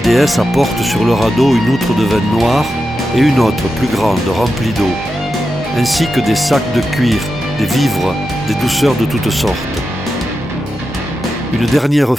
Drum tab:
CC |x-x-x-x-x-x-x-x-|x-x-x-x-x-x-x-x-|x-x-x-x-x-x-x-x-|x-x-x-x-x-x-----|
SD |----o-------o---|----o-------o---|----o-------o---|----o-------o---|
T1 |----------------|----------------|----------------|-------------o--|
T2 |----------------|----------------|----------------|--------------o-|
FT |----------------|----------------|----------------|---------------o|
BD |o-------o-----o-|o-------o-----o-|o-------o-----o-|o-------o-------|

CC |x---x---x---x---|
SD |----o-------o---|
T1 |----------------|
T2 |----------------|
FT |----------------|
BD |o-o--o----o----o|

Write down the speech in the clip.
déesse apporte sur le radeau une outre de vin noir et une autre plus grande remplie d'eau, ainsi que des sacs de cuir, des vivres, des douceurs de toutes sortes. Une dernière